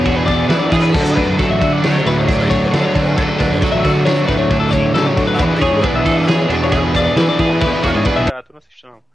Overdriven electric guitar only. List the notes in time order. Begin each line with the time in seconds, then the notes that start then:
0.05 E3 B3 D4 G#4
0.27 B3 D4 G#4
0.49 E3 B3 D4 G#4
0.72 B3 D4 G#4
0.95 D3 F#3 A3 D4 F#4
1.16 A3 D4 F#4
1.39 F#3 A3 D4 F#4
1.61 A3 D4 F#4
1.83 D3 F#3 A3 D4 F#4
2.06 A3 D4 F#4
2.28 D3 F#3 A3 D4 F#4
2.50 A3 D4 F#4
2.72 D3 F#3 A3 D4 F#4
2.94 A3 D4 F#4
3.16 D3 F#3 A3 D4 F#4
3.39 A3 D4 F#4
3.62 F#3 A3 D4 F#4
3.83 A3 D4 F#4
4.06 D3 F#3 A3 D4 F#4
4.28 A3 D4 F#4
4.50 D3 F#3 A3 D4 F#4
4.72 A3 D4 F#4
4.95 D3 F#3 A3 D4 F#4
5.17 A3 D4 F#4
5.39 E3 B3 D4 G#4
5.60 B3 D4 G#4
5.82 E3 B3 D4 G#4
6.05 B3 D4 G#4
6.27 E3 B3 D4 G#4
6.50 B3 D4 G#4
6.72 E3 B3 D4 G#4
6.95 B3 D4 G#4
7.18 E3 B3 D4 G#4
7.40 B3 D4 G#4
7.62 E3 B3 D4 G#4
7.84 B3 D4 G#4
8.05 E3 B3 D4 G#4